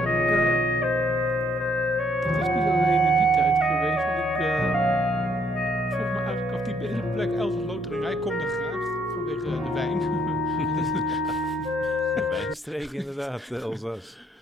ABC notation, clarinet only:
X:1
M:3/4
L:1/16
Q:1/4=76
K:Ebm
V:1 name="Clarinet"
e4 =c4 c2 d2 | g6 e2 d2 e2 | f3 z ^d2 ^c2 =B2 z2 | z4 A2 B2 G2 F2 |
E8 =c3 B |]